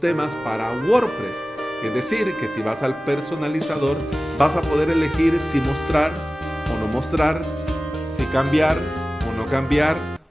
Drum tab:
CC |----------------|----------------|x---------------|----------------|
HH |----------------|----------------|--x-x-x-x-x-x-x-|x-x-x-x-x-xxx-x-|
SD |----------------|------------o---|----------------|----------------|
T1 |----------------|-------------o--|----------------|----------------|
T2 |----------------|--------------o-|----------------|----------------|
FT |----------------|---------------o|----------------|----------------|
BD |----------------|----------------|o---o---o---o-o-|----o---o---o---|

CC |----------------|
HH |x-x-x-x-x-x-x-x-|
SD |----------------|
T1 |----------------|
T2 |----------------|
FT |----------------|
BD |o---o---o---o---|